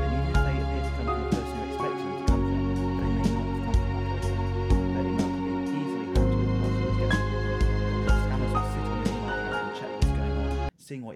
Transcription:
Already playing: C#2 C#3 F3 G#3 C#4 F4 G#4 F5 C#6 G#6
0.34 C#2 G#5 F6, kick, closed hi-hat
0.60 closed hi-hat
0.84 closed hi-hat
1.08 F#4 D#6
1.31 C#4 F4 G#4 G#5, snare, closed hi-hat
1.55 closed hi-hat
1.78 F#4 C#6, closed hi-hat
2.27 F#1 F#3 A#3 C#4 F#4 A#4 A#5, kick, closed hi-hat
2.76 F#4, closed hi-hat
3.02 F#1
3.24 A#4, snare, closed hi-hat
3.74 F#1, kick, closed hi-hat
4.22 F#1, closed hi-hat
4.47 closed hi-hat
4.70 F#3 A#3 C#4, kick, closed hi-hat
5.18 C#4 F#4 A#4, snare, closed hi-hat
5.66 closed hi-hat
6.15 G#1 G#2 F#3 G#3 A#3 C4 D#4 C5 C6, kick, closed hi-hat
6.64 F#4, closed hi-hat
6.90 G#1
7.11 G#4 C6 G#6, snare, closed hi-hat
7.60 G#1, kick, closed hi-hat
8.07 G#1 G#5 F6, kick, closed hi-hat
8.33 closed hi-hat
8.55 A#4 F#5 A#5 D#6, closed hi-hat
9.05 C4 F#4 G#4, snare, closed hi-hat
9.28 A#5 F#6
9.52 G#5 F6, closed hi-hat
10.01 C#2 C#3 F4 G#4 G#5, kick, closed hi-hat
10.05 C#4 G#4
10.51 F4, closed hi-hat

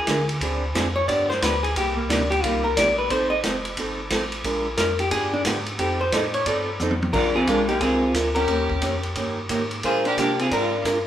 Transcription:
Already playing: G#4
0.07 D3 F3 G#3 D4 F4 A#4, kick, snare, hi-hat pedal, ride
0.29 ride
0.41 D2 D3 F3 C4 D4 G#4, kick, ride
0.75 F2 D3 F3 C4 D4 G#4, kick, snare, hi-hat pedal, ride
0.96 C#5
1.08 G2 D3 F3 B3 D4 G4 D5, kick, ride
1.30 C5, snare
1.42 D2 D3 F3 B3 D4 G4 B4, kick, snare, hi-hat pedal, ride
1.63 G#4, ride
1.76 C2 C3 G3 A#3 D#4 G4, kick, ride
1.97 A#3
2.09 D2 C3 G3 A#3 D4 D#4 G4, kick, snare, hi-hat pedal, ride
2.30 G4, ride
2.43 C2 C3 G3 A#3 D#4 F4 G4, kick, ride
2.64 A#4
2.77 A#1 C3 G3 A#3 D#4 G4 D5, kick, snare, hi-hat pedal, ride
2.98 B4
3.10 A1 F3 C4 D#4 A4 C5, kick, ride
3.30 D#5
3.44 F1 F3 C4 D#4 A4, kick, snare, hi-hat pedal, ride
3.65 ride
3.77 G1 F3 C4 D#4 A4, kick, ride
4.10 A1 F3 C4 D#4 A4, kick, snare, hi-hat pedal, ride
4.32 ride
4.44 A#1 F3 G#3 D4 F4 A#4, kick, ride
4.77 F2 F3 G#3 D4 F4 A#4, kick, snare, hi-hat pedal, ride
4.99 G4, ride
5.11 G2 D3 F3 B3 D4 G4 G#4, kick, ride
5.34 D4
5.45 G#2 D3 F3 B3 D4 G4, kick, snare, hi-hat pedal, ride
5.66 ride
5.78 F2 F3 C4 D#4 G4 A4, kick, ride
6.01 C5
6.12 A2 F3 C4 D#4 A4 D#5, kick, snare, hi-hat pedal, ride
6.34 C#5, ride
6.46 G2 F3 C4 D#4 A4 D5, kick, ride
6.80 F2 F3 C4 D#4 A4, hi-hat pedal, high tom
6.91 high tom
7.02 high tom
7.13 A#1 F3 G#3 D4 F4 A#4, kick, crash
7.34 C4 F4 G#4
7.47 B1 F3 G#3 D4 F4 A#4, kick, hi-hat pedal, ride
7.67 A#3 D#4 G4, ride
7.80 C2 F3 G#3 C4 D4 F4 G#4 A#4, kick, ride
8.14 D2 F3 G#3 D4 F4 A#4, kick, hi-hat pedal, ride
8.35 C#4 G4 A#4, ride
8.48 D#2 D#3 A#3 C#4 G4 A#4, kick, ride
8.70 kick
8.82 F2 D#3 A#3 C#4 G4 A#4, kick, hi-hat pedal, ride
9.03 ride
9.15 G2 D#3 A#3 C#4 G4 A#4, kick, ride
9.49 G#2 D#3 A#3 C#4 G4 A#4, kick, hi-hat pedal, ride
9.71 ride
9.83 A#2 F3 G#3 D4 F4 G#4 A#4 C5, kick, ride
10.05 D4 G4 A#4, ride
10.17 C3 F3 G#3 A#3 D4 F4 G4 A#4, kick, hi-hat pedal, ride
10.39 C4 F4 G#4, ride
10.51 G#2 F3 G#3 D4 F4 A#4, kick, ride
10.85 G2 F3 G#3 D4 F4 A#4, kick, hi-hat pedal, ride

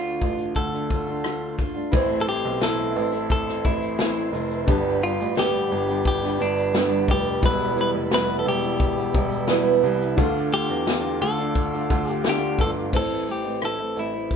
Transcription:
Already playing: D2 D3 A3 D4 F4 D5
0.21 A1 D3 A3 D4 F4, kick, shaker
0.38 shaker
0.56 D2 A4, kick, shaker
0.71 A3 D4 F4, cross-stick
0.89 D3 A3 D4 F4, kick, shaker
1.06 A3 D4 F4
1.23 D3 A3 D4 F4 D5, cross-stick, shaker
1.58 D3 A3 D4 F4, kick, shaker
1.74 A3 D4 F4
1.91 A1 A2 E3 A3 C4 E4 A4 C5 E5 C6, kick, shaker
1.95 A4
2.21 A4
2.26 E3 A3 C4 E4 G4, shaker
2.45 B1
2.61 A2 E3 A3 C4 E4 A4, snare, shaker
2.95 A1 E3 A3 C4 E4, shaker
3.12 A3 C4 E4, shaker
3.30 A4, kick, shaker
3.46 A3 C4 E4, snare
3.64 A1 E3 A3 C4 E4, kick, shaker
3.82 shaker
3.99 A2 E3 A3 C4 E4, snare, shaker
4.32 F1 E3 A3 C4 E4, shaker
4.51 shaker
4.66 G1 G2 D3 G3 B3 D4 G4 B4 D5 B5, kick, shaker
5.01 G3 B3 D4 F4 G4, shaker
5.20 A1, shaker
5.35 G2 D3 G3 B3 D4 G4, snare, shaker
5.39 G4
5.70 G1 G3 B3 D4 G4, shaker
5.87 G3 B3 D4 G4, shaker
6.05 G4, kick, shaker
6.22 G3 B3 D4 G4, snare
6.38 G1 G3 B3 D4 G4 D5, shaker
6.57 shaker
6.73 G2 D3 G3 B3 D4 G4, snare, shaker
7.08 F1 G3 B3 D4 G4, kick, shaker
7.26 shaker
7.41 E1 E2 B2 E3 G3 B3 E4 G4 B4 E5, kick, shaker
7.46 B4
7.76 E3 G3 B3 E4, shaker
7.81 B4
7.94 F1
8.11 E2 B2 E3 G3 B3 E4 B4, snare, shaker
8.39 A4
8.45 E1 E3 G3 B3 E4 G4, shaker
8.63 E3 G3 B3 E4, shaker
8.80 kick, shaker
8.97 E3 G3 B3 E4
9.14 E1 E3 G3 B3 E4, kick, shaker
9.31 shaker
9.48 E2 B2 E3 G3 B3 E4, snare, shaker
9.83 C2 E3 G3 B3 E4, shaker
10.01 shaker
10.15 D2 D3 A3 D4 F4 A4 F5 D6, kick, shaker
10.19 F4
10.51 D3 A3 D4 F4 G4, shaker
10.69 E2, shaker
10.87 D3 A3 D4 F4, snare, shaker
11.21 D2 D3 A3 D4 F4 A4, shaker
11.38 A3 D4 F4, shaker
11.55 kick, shaker
11.73 A3 D4 F4
11.90 D2 D3 A3 D4 F4, kick, shaker
12.07 shaker
12.12 G4
12.24 D3 A3 D4 F4, snare, shaker
12.29 G4
12.58 G1 D3 A3 D4 F4 A4, kick, shaker
12.90 A1 A2 E3 A3 C4 E4, kick, crash
12.95 E4 A4 C5
13.27 E3 A3 C4 E4, shaker
13.31 G4
13.44 A1 A3 C4 E4
13.62 A2 E3 A3 C4 E4 A4, cross-stick, shaker
13.79 A3 C4 E4
13.96 A1 E3 A3 C4 E4, shaker
14.13 A3 C4 E4
14.31 kick, shaker

